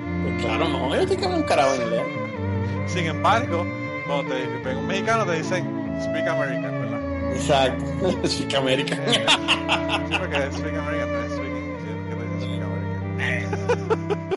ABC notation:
X:1
M:12/8
L:1/16
Q:3/8=51
K:Dm
V:1 name="Cello"
F4 D2 d4 c2 B2 c2 d2 c4 B2 | A4 E2 e4 d2 ^c2 d2 c2 A4 c2 | E4 D2 d4 c2 B2 c2 B2 G4 E2 |]
V:2 name="Cello"
D12 D12 | ^C24 | D6 D6 D6 D6 |]
V:3 name="Cello" clef=bass
F,, A,, D, F, D, A,, F,, A,, D, F, D, A,, G,, B,, D, E, D, B,, G,, B,, D, E, D, B,, | E,, A,, ^C, E, C, A,, E,, A,, C, E, C, A,, E,, A,, C, E, C, A,, E,, A,, C, E, C, A,, | D,6 D,6 E,6 E,6 |]
V:4 name="Cello" clef=bass
F,,6 z6 G,,6 z6 | A,,6 z6 E,,6 z6 | F,,12 G,,12 |]